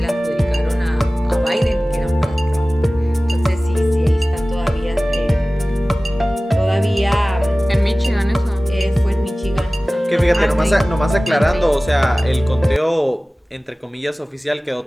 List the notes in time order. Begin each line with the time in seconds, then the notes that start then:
Already playing: A#2 F3 A#3 G4 A#4
0.09 F4 D5, shaker
0.24 shaker
0.39 A#1 A#2 D3 A4 A5, kick, shaker
0.54 claves
0.69 F4, shaker
0.86 shaker
1.00 A4, kick, snare, shaker
1.17 shaker
1.31 F4 C5, shaker
1.47 claves, shaker
1.52 claves
1.57 claves
1.61 F1 A4, kick, claves, shaker
1.66 claves
1.72 claves
1.92 F4, shaker
2.08 D2, shaker
2.23 A4, kick, snare, shaker
2.38 claves, shaker
2.53 F4, shaker
2.69 shaker
2.83 A#2 A#4, kick, shaker
3.15 F4, shaker
3.30 claves, shaker
3.34 shaker
3.38 shaker
3.42 kick, snare, shaker
3.46 shaker
3.50 shaker
3.54 shaker
3.58 shaker
3.62 shaker
3.75 F4 A4, shaker
3.92 shaker
4.07 A4, kick, shaker
4.22 claves
4.37 F1 F4, shaker
4.52 shaker
4.67 A4, kick, snare, shaker
4.97 F4 D5, shaker
5.13 claves, shaker
5.29 G1 F3 G3 G4 A#4, kick, shaker
5.60 F4, shaker
5.76 shaker
5.90 A#4, kick, snare, shaker
6.05 claves, shaker
6.20 F4 F5
6.37 shaker
6.50 G2 A#4 E5, kick, shaker
6.82 F4, shaker
6.97 C2, claves
7.12 A#4, kick, snare, shaker
7.28 shaker
7.41 F4 D5, shaker
7.59 shaker
7.63 shaker
7.66 shaker
7.70 G3, kick, shaker
7.74 A#4, shaker
7.78 shaker
7.82 shaker
7.85 shaker
7.89 shaker
8.04 F4, claves, shaker
8.20 shaker
8.35 A#4, kick, snare, shaker
8.46 shaker
8.51 shaker
8.56 shaker
8.66 F4, shaker
8.81 claves, shaker
8.96 A#4, kick, shaker
9.12 shaker
9.27 F4, shaker
9.43 G1, shaker
9.58 A#4, kick, snare, shaker
9.73 claves, shaker
9.88 F4 C5, shaker
10.05 shaker
10.18 A1 A2 C3 A3 G4 A4, kick, shaker
10.35 claves
10.49 E4, shaker
10.66 shaker
10.80 A4, kick, snare, shaker
10.97 shaker
11.10 E4 E5, shaker
11.26 claves, shaker
11.40 E1 A4 D5, kick, shaker
11.72 E4, shaker
11.88 D2, shaker
12.03 A4, kick, snare, shaker
12.18 claves, shaker
12.33 E4, shaker
12.62 A2 G3 A4 C5, kick, shaker